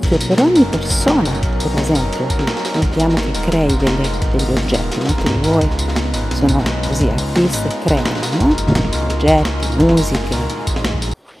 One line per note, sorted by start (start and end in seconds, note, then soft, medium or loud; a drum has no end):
0.01 0.57 B1 loud
0.01 0.52 F#3 medium
0.01 0.53 B3 medium
0.01 0.53 C#4 medium
0.01 0.54 D#4 medium
0.01 5.57 A#4 medium
0.01 2.80 C#5 medium
0.01 2.80 D#5 medium
0.01 kick loud
0.01 closed hi-hat medium
0.01 crash loud
0.01 ride medium
0.05 0.55 A#4 medium
0.12 snare medium
0.21 closed hi-hat medium
0.21 ride medium
0.21 tambourine medium
0.30 snare medium
0.38 snare loud
0.38 closed hi-hat medium
0.38 ride medium
0.47 snare soft
0.54 0.71 F#1 medium
0.54 0.88 F#3 medium
0.54 0.88 B3 medium
0.54 0.88 C#4 medium
0.54 0.89 D#4 medium
0.54 0.89 A#4 loud
0.54 open hi-hat medium
0.54 ride medium
0.54 tambourine medium
0.73 1.42 F#1 loud
0.73 snare soft
0.73 closed hi-hat medium
0.73 ride medium
0.82 ride soft
0.89 1.23 F#3 medium
0.89 1.23 B3 medium
0.89 1.23 C#4 medium
0.89 1.24 D#4 medium
0.89 1.24 A#4 loud
0.89 kick loud
0.89 closed hi-hat loud
0.89 ride medium
0.89 tambourine medium
1.00 snare soft
1.08 snare loud
1.08 closed hi-hat medium
1.08 ride medium
1.24 1.39 F#3 medium
1.24 1.41 B3 medium
1.24 1.41 C#4 medium
1.24 1.41 D#4 medium
1.24 1.41 A#4 medium
1.24 snare soft
1.24 open hi-hat medium
1.24 ride medium
1.24 tambourine medium
1.35 tambourine soft
1.40 1.97 B1 loud
1.40 1.92 F#3 medium
1.40 1.93 B3 medium
1.40 1.93 C#4 medium
1.40 1.94 D#4 medium
1.40 kick loud
1.40 closed hi-hat medium
1.40 ride medium
1.45 1.94 A#4 medium
1.52 ride soft
1.60 closed hi-hat medium
1.60 open hi-hat medium
1.60 tambourine medium
1.77 snare loud
1.77 closed hi-hat medium
1.77 ride medium
1.87 snare soft
1.94 2.11 F#1 medium
1.94 2.27 F#3 medium
1.94 2.28 B3 medium
1.94 2.28 C#4 medium
1.94 2.28 D#4 medium
1.94 2.29 A#4 loud
1.94 open hi-hat medium
1.94 ride medium
1.94 tambourine medium
2.13 closed hi-hat medium
2.13 ride medium
2.29 2.62 F#3 loud
2.29 2.63 B3 medium
2.29 2.63 C#4 medium
2.29 2.63 D#4 medium
2.29 2.64 A#4 loud
2.29 kick loud
2.29 closed hi-hat medium
2.29 ride medium
2.29 tambourine medium
2.39 snare soft
2.39 snare medium
2.47 snare loud
2.47 closed hi-hat medium
2.47 ride medium
2.56 snare loud
2.56 ride medium
2.64 2.80 F#3 medium
2.64 2.80 B3 medium
2.64 2.80 C#4 medium
2.64 2.81 D#4 medium
2.64 2.81 A#4 medium
2.64 snare loud
2.64 open hi-hat medium
2.64 ride medium
2.64 tambourine medium
2.74 snare loud
2.74 ride medium
2.74 tambourine soft
2.80 3.36 G#1 loud
2.80 3.31 G#3 medium
2.80 3.32 B3 medium
2.80 8.19 B3 medium
2.80 3.33 D#4 medium
2.80 3.33 F4 medium
2.80 11.14 F5 medium
2.80 kick loud
2.80 closed hi-hat medium
2.80 ride medium
2.85 3.34 A#4 medium
2.91 snare medium
3.00 closed hi-hat medium
3.00 ride medium
3.00 tambourine medium
3.09 snare medium
3.17 snare loud
3.17 closed hi-hat medium
3.17 ride medium
3.26 snare soft
3.33 3.50 D#1 loud
3.33 3.67 G#3 medium
3.33 3.67 B3 medium
3.33 3.68 D#4 medium
3.33 3.68 F4 medium
3.33 3.68 A#4 loud
3.33 open hi-hat medium
3.33 ride medium
3.33 tambourine medium
3.52 4.21 F1 loud
3.52 snare soft
3.52 closed hi-hat medium
3.52 ride loud
3.61 ride soft
3.68 4.02 G#3 loud
3.68 4.02 B3 medium
3.68 4.02 D#4 medium
3.68 4.03 F4 medium
3.68 4.03 A#4 loud
3.68 kick loud
3.68 closed hi-hat medium
3.68 ride medium
3.68 tambourine medium
3.79 snare soft
3.87 snare loud
3.87 closed hi-hat medium
3.87 ride medium
4.03 4.18 G#3 medium
4.03 4.20 B3 medium
4.03 4.20 D#4 medium
4.03 4.20 F4 medium
4.03 4.21 A#4 medium
4.03 snare soft
4.03 open hi-hat medium
4.03 ride medium
4.03 tambourine medium
4.14 tambourine soft
4.19 4.76 G#1 loud
4.19 4.71 G#3 medium
4.19 4.72 B3 medium
4.19 4.72 D#4 medium
4.19 4.73 F4 medium
4.19 kick loud
4.19 closed hi-hat medium
4.19 ride medium
4.24 4.73 A#4 medium
4.31 ride soft
4.39 closed hi-hat medium
4.39 open hi-hat medium
4.39 tambourine medium
4.57 snare loud
4.57 closed hi-hat medium
4.57 ride medium
4.65 snare soft
4.73 4.90 D#1 medium
4.73 5.07 G#3 medium
4.73 5.07 B3 medium
4.73 5.07 D#4 medium
4.73 5.07 F4 medium
4.73 5.08 A#4 loud
4.73 open hi-hat medium
4.73 ride medium
4.73 tambourine medium
4.91 snare loud
4.91 closed hi-hat medium
4.91 ride medium
5.00 snare medium
5.00 ride medium
5.05 5.41 G#3 loud
5.05 5.42 B3 medium
5.05 snare medium
5.05 closed hi-hat medium
5.05 ride medium
5.09 5.42 D#4 medium
5.09 5.42 F4 medium
5.09 5.43 A#4 loud
5.09 kick loud
5.09 ride medium
5.09 tambourine medium
5.18 5.28 F1 medium
5.18 snare medium
5.26 5.60 G#2 medium
5.26 snare loud
5.26 closed hi-hat medium
5.26 ride medium
5.36 kick medium
5.43 5.58 G#3 medium
5.43 5.59 B3 medium
5.43 5.59 D#4 medium
5.43 5.60 F4 medium
5.43 5.60 A#4 medium
5.43 snare soft
5.43 open hi-hat medium
5.43 ride medium
5.43 tambourine medium
5.53 tambourine soft
5.59 6.15 C#2 loud
5.59 6.10 G#3 medium
5.59 6.11 C#4 medium
5.59 6.12 D#4 medium
5.59 6.12 F4 medium
5.59 11.14 D#5 medium
5.59 kick loud
5.59 closed hi-hat medium
5.59 ride medium
5.64 6.13 B4 medium
5.71 snare soft
5.79 closed hi-hat medium
5.79 ride medium
5.79 tambourine medium
5.88 snare medium
5.96 snare loud
5.96 closed hi-hat medium
5.96 ride medium
6.05 snare soft
6.13 6.30 G#1 medium
6.13 6.46 G#3 medium
6.13 6.46 C#4 medium
6.13 6.47 D#4 medium
6.13 6.47 F4 medium
6.13 6.47 B4 loud
6.13 open hi-hat medium
6.13 ride medium
6.13 tambourine medium
6.31 7.00 B1 loud
6.31 snare soft
6.31 closed hi-hat medium
6.31 ride medium
6.41 ride soft
6.47 6.81 G#3 loud
6.47 6.81 C#4 medium
6.47 6.82 D#4 medium
6.47 6.82 F4 medium
6.47 6.82 B4 loud
6.47 kick loud
6.47 closed hi-hat medium
6.47 ride medium
6.47 tambourine medium
6.58 snare soft
6.66 snare loud
6.66 closed hi-hat medium
6.66 ride medium
6.82 6.97 G#3 medium
6.82 6.99 C#4 medium
6.82 6.99 D#4 medium
6.82 6.99 F4 medium
6.82 7.00 B4 medium
6.82 snare soft
6.82 open hi-hat medium
6.82 ride medium
6.82 tambourine medium
6.92 tambourine soft
6.98 7.55 C#2 loud
6.98 7.50 G#3 medium
6.98 7.51 C#4 medium
6.98 7.51 D#4 medium
6.98 7.52 F4 medium
6.98 kick loud
6.98 closed hi-hat medium
6.98 ride medium
7.03 7.53 B4 medium
7.11 ride soft
7.18 closed hi-hat medium
7.18 open hi-hat medium
7.18 tambourine medium
7.36 snare loud
7.36 closed hi-hat medium
7.36 ride medium
7.45 snare soft
7.52 7.69 G#1 loud
7.52 7.86 G#3 medium
7.52 7.86 C#4 medium
7.52 7.86 D#4 medium
7.52 7.87 F4 medium
7.52 7.87 B4 loud
7.52 open hi-hat medium
7.52 ride medium
7.52 tambourine medium
7.71 closed hi-hat medium
7.71 ride medium
7.87 8.21 G#3 loud
7.87 8.21 C#4 medium
7.87 8.21 D#4 medium
7.87 8.21 F4 medium
7.87 8.22 B4 loud
7.87 kick loud
7.87 closed hi-hat medium
7.87 ride medium
7.87 tambourine medium
7.97 snare soft
7.97 snare medium
8.06 snare loud
8.06 closed hi-hat medium
8.06 ride medium
8.15 snare loud
8.15 ride medium
8.22 8.37 G#3 medium
8.22 8.38 D#4 medium
8.22 8.39 F4 medium
8.22 8.39 F#4 medium
8.22 11.14 A#4 medium
8.22 8.39 A#4 medium
8.22 11.14 G#5 medium
8.22 snare loud
8.22 open hi-hat medium
8.22 ride medium
8.22 tambourine medium
8.32 snare medium
8.32 ride medium
8.32 tambourine soft
8.38 8.95 F#1 loud
8.38 8.90 G#3 medium
8.38 8.90 D#4 medium
8.38 8.91 F4 medium
8.38 8.92 F#4 medium
8.38 kick loud
8.38 closed hi-hat medium
8.38 ride medium
8.43 8.92 A#4 loud
8.50 snare medium
8.58 closed hi-hat medium
8.58 ride medium
8.58 tambourine medium
8.67 snare medium
8.75 snare loud
8.75 closed hi-hat medium
8.75 ride medium
8.84 snare soft
8.92 9.09 C#2 loud
8.92 9.25 G#3 medium
8.92 9.26 D#4 medium
8.92 9.26 F4 medium
8.92 9.26 F#4 medium
8.92 9.26 A#4 loud
8.92 open hi-hat medium
8.92 tambourine medium
9.10 9.79 C#2 loud
9.10 snare soft
9.10 closed hi-hat medium
9.10 ride medium
9.19 ride soft
9.27 9.60 G#3 loud
9.27 9.60 D#4 medium
9.27 9.61 F4 medium
9.27 9.61 F#4 medium
9.27 9.61 A#4 loud
9.27 kick loud
9.27 closed hi-hat loud
9.27 ride medium
9.27 tambourine medium
9.37 snare soft
9.45 snare loud
9.45 closed hi-hat medium
9.45 ride medium
9.61 9.76 G#3 medium
9.61 9.78 D#4 medium
9.61 9.78 F4 medium
9.61 9.78 F#4 medium
9.61 9.79 A#4 medium
9.61 snare soft
9.61 open hi-hat medium
9.61 ride medium
9.61 tambourine medium
9.72 tambourine soft
9.78 10.34 F#1 loud
9.78 10.29 G#3 medium
9.78 10.30 D#4 medium
9.78 10.30 F4 medium
9.78 10.31 F#4 medium
9.78 kick loud
9.78 closed hi-hat medium
9.78 ride medium
9.82 10.32 A#4 loud
9.89 snare medium
9.89 ride soft
9.97 closed hi-hat loud
9.97 open hi-hat medium
9.97 tambourine medium
10.15 snare loud
10.15 closed hi-hat medium
10.15 ride medium
10.24 snare soft
10.31 10.48 C#2 medium
10.31 10.64 G#3 medium
10.31 10.65 D#4 medium
10.31 10.65 F4 medium
10.31 10.66 F#4 medium
10.31 10.66 A#4 loud
10.31 open hi-hat medium
10.31 ride medium
10.31 tambourine medium
10.50 closed hi-hat medium
10.50 ride medium
10.50 tambourine soft
10.65 11.14 G#3 medium
10.65 11.14 D#4 medium
10.65 11.14 F4 medium
10.65 11.14 F#4 medium
10.65 kick loud
10.65 closed hi-hat loud
10.65 ride medium
10.65 tambourine medium
10.70 11.14 G#4 medium
10.76 snare soft
10.76 snare medium
10.85 11.14 A#1 medium
10.85 snare loud
10.85 closed hi-hat medium
10.85 ride medium
10.94 kick medium
11.02 snare soft
11.02 open hi-hat medium
11.02 ride medium
11.02 tambourine medium